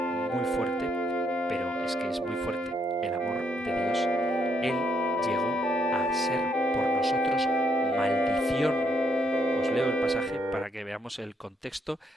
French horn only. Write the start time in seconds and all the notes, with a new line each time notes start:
Already playing: C4
0.29 C4
1.28 C4
2.24 C4
3.20 B3
4.18 B3
5.16 B3
6.08 B3
6.54 C4
7.00 C4
7.94 C4
8.87 C4
9.79 C4